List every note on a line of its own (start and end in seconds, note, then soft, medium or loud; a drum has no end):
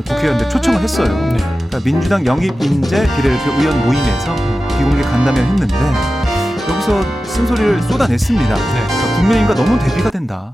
0.06 0.38 A1 medium
0.06 0.64 D4 medium
0.06 kick soft
0.06 hi-hat pedal medium
0.06 ride medium
0.27 ride medium
0.39 0.71 B1 medium
0.39 kick soft
0.39 ride medium
0.62 0.77 E4 loud
0.72 1.04 C#2 loud
0.72 0.97 D#4 medium
0.72 kick soft
0.72 hi-hat pedal medium
0.72 ride medium
0.92 1.01 E3 loud
0.92 1.01 A3 medium
0.92 1.36 A3 medium
0.92 1.01 B3 medium
0.92 1.36 B3 medium
0.92 1.36 D4 medium
0.92 1.36 E4 medium
0.92 1.06 E4 medium
0.92 1.01 G4 loud
0.92 1.36 G4 medium
0.92 ride medium
1.05 1.37 D2 loud
1.05 kick soft
1.05 ride medium
1.09 1.38 E4 medium
1.38 1.70 E2 loud
1.38 1.53 E3 loud
1.38 1.53 A3 medium
1.38 1.53 B3 medium
1.38 1.53 C#4 loud
1.38 kick soft
1.38 hi-hat pedal medium
1.38 ride medium
1.60 ride medium
1.71 2.04 F2 loud
1.71 kick soft
1.71 ride medium
1.92 2.01 F3 loud
1.92 2.03 G#3 medium
1.92 2.01 G#3 medium
1.92 2.03 C4 medium
1.92 2.03 D#4 medium
1.92 2.01 D#4 medium
1.92 2.03 F4 medium
1.92 2.03 G4 medium
1.92 2.01 G4 loud
2.04 2.24 G2 loud
2.04 kick soft
2.04 hi-hat pedal medium
2.04 ride medium
2.25 2.33 D3 loud
2.25 2.34 G#3 medium
2.25 2.33 C4 medium
2.25 2.34 G4 loud
2.25 muted upright bass stroke soft
2.25 ride medium
2.37 2.70 A#2 medium
2.37 mid tom medium
2.49 mid tom medium
2.60 snare medium
2.71 3.03 F2 loud
2.71 hi-hat pedal medium
2.71 high tom medium
2.83 snare medium
2.91 3.02 D#3 medium
2.91 3.03 A#3 medium
2.91 3.02 C4 medium
2.91 3.03 D4 medium
2.91 3.03 F4 medium
2.91 3.03 G4 medium
2.91 snare loud
3.03 3.36 D#2 medium
3.03 3.24 D3 medium
3.03 3.24 G3 medium
3.03 3.24 A#3 medium
3.03 3.25 G4 loud
3.03 3.25 D5 medium
3.03 3.25 F5 loud
3.03 3.25 A#5 loud
3.03 kick medium
3.03 crash loud
3.26 3.59 D3 loud
3.26 3.59 G3 loud
3.26 3.59 C4 loud
3.26 3.59 A#4 medium
3.26 3.59 F5 loud
3.26 3.60 G5 loud
3.26 3.60 C6 loud
3.26 kick loud
3.26 crash medium
3.38 3.69 D2 loud
3.38 hi-hat pedal medium
3.58 3.67 D3 loud
3.58 3.66 G3 medium
3.58 3.90 A#3 loud
3.58 3.66 C4 medium
3.58 3.90 D4 loud
3.58 3.93 D4 loud
3.58 3.67 F4 loud
3.58 3.92 F4 loud
3.58 3.93 G4 loud
3.58 3.92 A#4 loud
3.58 3.93 F5 loud
3.58 snare medium
3.58 ride medium
3.71 3.81 C2 loud
3.71 kick soft
3.71 ride medium
3.81 3.91 A#1 medium
3.91 4.02 G1 medium
3.91 4.22 A#3 medium
3.91 4.22 D4 medium
3.91 4.23 F4 loud
3.91 4.22 G4 medium
3.91 4.23 A#4 loud
3.91 4.23 D5 medium
3.91 4.23 G5 loud
4.04 4.14 A#1 medium
4.04 kick soft
4.04 hi-hat pedal medium
4.04 ride medium
4.14 4.24 G1 medium
4.24 4.35 D#1 medium
4.24 4.56 B3 medium
4.24 4.56 D4 medium
4.24 4.59 D4 medium
4.24 4.57 F4 loud
4.24 4.58 G4 medium
4.24 4.59 B4 medium
4.24 4.59 F5 loud
4.24 ride medium
4.36 4.68 G1 medium
4.36 kick soft
4.36 ride medium
4.58 4.88 B3 medium
4.58 4.88 D4 medium
4.58 4.90 D4 medium
4.58 4.89 F4 medium
4.58 4.90 G4 medium
4.58 4.90 B4 medium
4.58 4.90 F5 loud
4.69 5.02 B1 loud
4.69 kick soft
4.69 snare soft
4.69 hi-hat pedal medium
4.69 ride medium
4.91 5.34 D3 loud
4.91 5.57 F3 loud
4.91 5.34 G3 medium
4.91 5.57 B3 loud
4.91 5.34 B3 loud
4.91 5.58 B3 medium
4.91 5.57 D4 loud
4.91 5.34 F4 loud
4.91 5.58 F4 loud
4.91 5.58 G4 loud
4.91 5.58 D5 loud
4.91 kick medium
4.91 ride medium
5.03 5.35 D2 medium
5.03 kick soft
5.03 ride medium
5.35 5.68 B1 loud
5.35 kick soft
5.35 hi-hat pedal medium
5.35 ride medium
5.57 ride medium
5.69 6.01 C2 loud
5.69 5.90 D#3 medium
5.69 5.90 G3 medium
5.69 5.90 A#3 medium
5.69 5.90 G4 medium
5.69 5.90 D5 medium
5.69 5.90 D#5 loud
5.69 5.90 A#5 loud
5.69 kick soft
5.69 ride medium
5.92 6.22 D#3 medium
5.92 6.22 G3 medium
5.92 6.22 C4 medium
5.92 6.22 A#4 medium
5.92 6.22 D#5 medium
5.92 6.22 G5 medium
5.92 6.22 C6 loud
6.02 6.34 D2 loud
6.02 kick soft
6.02 hi-hat pedal medium
6.02 ride medium
6.23 6.55 G3 loud
6.23 6.55 A#3 loud
6.23 6.55 D#4 medium
6.23 6.55 F4 loud
6.23 6.55 A#4 loud
6.23 6.55 D5 loud
6.23 6.55 F5 loud
6.23 kick loud
6.23 crash medium
6.35 6.55 G2 medium
6.57 6.91 A#3 medium
6.57 6.90 D#4 medium
6.57 6.91 D#4 loud
6.57 6.90 G4 medium
6.57 6.91 A#4 loud
6.57 6.91 D5 loud
6.57 6.91 G5 loud
6.57 muted upright bass stroke soft
6.57 snare medium
6.67 7.00 D#2 loud
6.67 7.01 A#3 medium
6.67 7.01 C4 medium
6.67 7.01 D4 loud
6.67 7.01 D#4 loud
6.67 kick soft
6.67 hi-hat pedal medium
6.67 ride medium
6.90 7.23 A3 medium
6.90 7.23 C4 medium
6.90 7.24 D4 medium
6.90 7.23 F#4 medium
6.90 7.24 A4 medium
6.90 7.24 C5 medium
6.90 7.24 F#5 loud
6.90 kick medium
6.90 ride medium
7.01 7.33 D2 medium
7.01 kick soft
7.01 ride medium
7.23 7.54 A3 medium
7.23 7.54 C4 medium
7.23 7.55 D4 medium
7.23 7.54 F#4 medium
7.23 7.56 A4 medium
7.23 7.56 C5 medium
7.23 7.56 F#5 medium
7.23 snare soft
7.34 7.66 C2 loud
7.34 kick soft
7.34 hi-hat pedal medium
7.34 ride medium
7.55 7.63 D3 loud
7.55 7.92 F#3 medium
7.55 7.92 A3 medium
7.55 7.64 A#3 medium
7.55 7.63 C4 medium
7.55 7.92 D4 medium
7.55 7.64 F#4 loud
7.55 ride medium
7.59 7.92 C4 medium
7.59 7.92 F#4 medium
7.59 7.93 A4 medium
7.59 7.92 D5 medium
7.66 7.99 A#1 medium
7.66 high tom medium
7.79 high tom medium
7.89 7.97 D3 medium
7.89 7.97 A#3 medium
7.89 7.97 C4 medium
7.89 7.97 F#4 medium
7.89 snare medium
8.00 8.32 F#1 medium
8.00 snare medium
8.00 hi-hat pedal medium
8.22 kick medium
8.22 crash medium
8.33 8.66 G1 medium
8.33 8.54 A#3 medium
8.33 8.54 D4 medium
8.33 8.55 F4 medium
8.33 8.54 G4 medium
8.33 8.55 A#4 medium
8.33 8.55 D5 medium
8.33 8.55 G5 loud
8.33 kick soft
8.54 8.86 D3 loud
8.54 8.86 F3 medium
8.54 8.86 A#3 loud
8.54 8.87 G4 loud
8.54 8.87 D5 medium
8.54 8.87 F5 medium
8.54 8.87 A#5 loud
8.54 snare medium
8.54 ride medium
8.66 8.99 G#1 loud
8.66 9.17 F3 loud
8.66 9.17 A#3 medium
8.66 9.17 D4 medium
8.66 9.17 G4 loud
8.66 hi-hat pedal medium
8.88 9.20 D3 loud
8.88 9.20 F3 loud
8.88 9.19 C4 loud
8.88 9.19 A#4 loud
8.88 9.19 F5 loud
8.88 9.19 G5 loud
8.88 9.19 C6 loud
8.88 ride medium
8.99 9.32 A#1 medium
8.99 kick soft
8.99 ride medium
9.21 9.54 D3 loud
9.21 9.54 F3 loud
9.21 9.55 A#3 loud
9.21 9.55 G4 loud
9.21 9.55 D5 loud
9.21 9.55 F5 loud
9.21 9.55 A#5 loud
9.21 kick medium
9.32 9.53 G1 loud
9.32 kick soft
9.32 hi-hat pedal medium
9.32 ride medium
9.54 9.85 D3 loud
9.54 9.86 F3 medium
9.54 9.86 G#3 loud
9.54 9.86 F4 medium
9.54 9.86 C5 medium
9.54 9.86 D5 medium
9.54 9.86 G#5 loud
9.54 muted upright bass stroke soft
9.54 snare medium
9.66 9.98 A#1 medium
9.66 kick soft
9.66 ride medium
9.87 10.10 D3 medium
9.87 10.10 F3 loud
9.87 10.10 G#3 loud
9.87 10.10 F4 medium
9.87 10.10 C5 medium
9.87 10.10 D5 medium
9.87 10.10 G#5 loud
9.87 snare medium
9.99 10.10 G#1 loud
9.99 kick soft
9.99 hi-hat pedal medium
9.99 ride medium